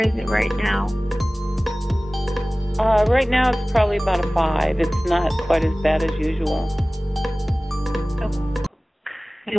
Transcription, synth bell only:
0.27 D6
1.20 C6
1.67 A#5
2.13 G5
3.53 G5
3.99 D6
4.92 C6
5.30 A#5
6.47 G5
7.16 G5
7.71 D6

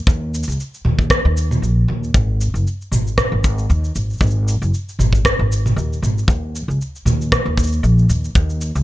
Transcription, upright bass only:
0.07 D#2
0.48 C#2
0.85 D#2
1.25 D#2
1.62 A#1
1.88 D#2
2.14 G#1
2.54 F#1
2.91 G#1
3.32 G#1
3.70 D#2
3.96 G#1
4.21 G#1
4.62 F#1
4.99 G#1
5.39 G#1
5.76 D#2
6.02 G#1
6.28 D#2
6.68 C#2
7.05 D#2
7.46 D#2
7.83 A#1
8.09 D#2
8.35 D#2
8.75 C#2

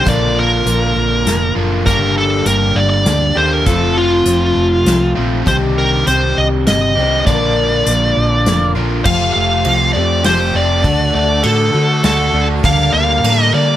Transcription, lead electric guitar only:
0.08 D5
0.39 A#4
1.86 A#4
2.18 A4
2.47 A#4
2.76 D5
2.90 D5
3.37 C5
3.53 A#4
3.66 A4
3.97 F4
5.48 C5
5.78 A#4
6.08 C5
6.38 D#5
6.68 D#5
7.26 D5
9.05 F5
9.33 F5
9.93 D5
10.25 C5
10.56 D5
11.15 D5
11.44 A4
12.05 A4
12.65 F5
12.94 F5
13.42 D#5
13.54 D5

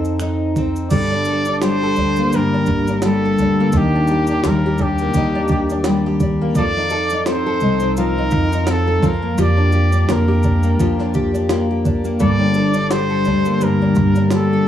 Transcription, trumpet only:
Already playing: A4
0.91 D5
1.64 C5
2.35 A#4
3.04 A4
3.77 G4
4.47 A#4
4.82 G4
6.57 D5
7.29 C5
8.00 A#4
8.71 A4
9.07 A#4
9.42 D5
10.12 A#4
12.21 D5
12.91 C5
13.64 A#4
14.35 A4

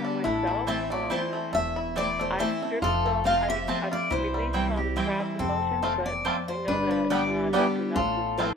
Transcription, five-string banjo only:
Already playing: G4
0.05 D4
0.24 A3
0.47 E4
0.67 C4
0.90 A3
1.10 E4
1.33 A3
1.53 A3
1.76 E4
1.96 C4
2.19 A3
2.39 E4
2.63 A3
2.82 F3
3.06 A3
3.25 F4
3.48 G4
3.68 C4
3.92 F4
4.11 E3
4.34 G3
4.54 E4
4.77 G4
4.97 C4
5.20 E4
5.83 A3 C4 F4
6.26 A3 C4 F4
7.11 G3 B3 D4
7.53 G3 B3 D4
8.39 A3 C4 F4

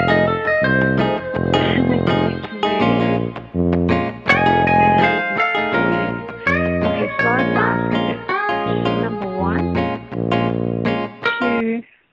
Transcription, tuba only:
Already playing: F1
0.45 F1
0.62 C2
1.19 F1
1.35 F1
2.64 F1
2.81 A#1
3.37 A#1
3.54 F2
4.11 A#1
4.27 F1
5.57 F1
5.73 A#1
6.29 A#1
6.46 F2
7.03 A#1
7.19 A#1
8.49 A#1
8.66 A#1
9.22 A#1
9.39 F2
9.96 A#1
10.12 A#1
11.43 A#1

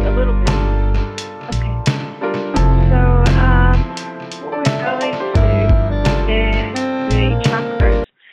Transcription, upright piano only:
Already playing: G3 D4 F4 A#4
0.45 G3 D4 F4 A4
2.21 G3 D4 F4 A#4
2.54 F3 C4 E4 A4
3.26 F3 C4 E4 C5
4.52 A4 D5
4.66 A4 E5
4.86 C5 F5
5.02 A4 D5
5.20 G4 C5
5.33 F3 G3 D4 A#4
6.04 G3 D4 F4 A4
7.79 G3 D4 F4 A#4

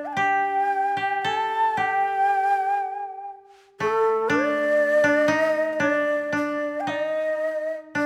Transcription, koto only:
Already playing: D4
0.17 G4
0.97 G4
1.24 A4
1.77 G4
3.80 A3
4.30 D4
5.04 D4
5.28 D#4
5.80 D4
6.32 D4
6.87 D#4
7.95 D4

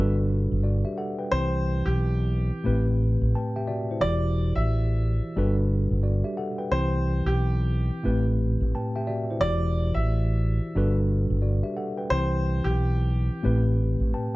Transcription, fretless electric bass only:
Already playing: G1
0.52 G1
1.32 C2
1.87 B1
2.67 A1
3.21 A1
4.02 E1
4.56 A1
5.37 G1
5.91 G1
6.71 C2
7.26 B1
8.06 A1
8.61 A1
9.41 E1
9.95 A1
10.76 G1
11.30 G1
12.11 C2
12.65 B1
13.46 A1
14.00 A1

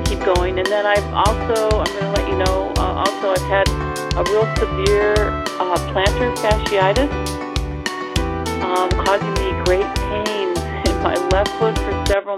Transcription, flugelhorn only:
3.07 G4
3.37 B4
3.67 C5
4.12 C5
4.42 E5
4.57 D5
4.86 C5
5.16 E5
5.47 D5
5.91 C5
6.08 B4
6.37 A4
7.86 F#4
8.17 G4
8.46 A4
8.91 A4
9.21 C5
9.36 B4
9.66 G4
9.95 B4
10.25 A4
10.55 G4

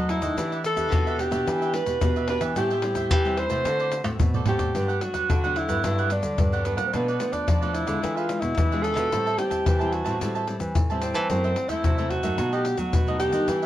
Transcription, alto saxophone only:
0.10 E4
0.66 A4
1.20 G4
1.75 B4
2.29 B4
2.57 G4
3.12 G4
3.38 C5
4.48 G4
5.02 F#4
5.57 E4
6.12 D4
6.66 B3
6.87 C4
6.93 B3
7.33 D4
7.74 E4
8.17 F4
8.40 E4
8.82 A4
9.38 G4
9.92 F#4
11.02 C4
11.31 C4
11.69 E4
12.11 F#4
12.54 G4
12.78 F#4
13.20 G4

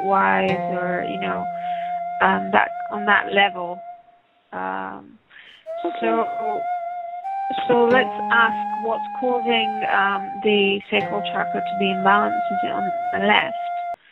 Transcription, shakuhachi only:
Already playing: G5
0.52 F5 G5
5.67 F5
7.23 G5
7.96 G5
8.09 G#5
9.07 G#5
9.20 G5
10.95 G5
11.06 F5
13.34 G5
13.41 E5
13.52 F5

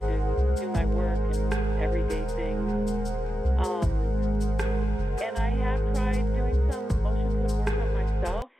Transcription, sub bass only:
Already playing: G#1
0.36 C2
0.75 G#1
2.11 D#1
3.44 C2
3.82 G#1
4.98 F#1
5.36 G#1
6.51 C2
6.90 G#1
8.26 D#1

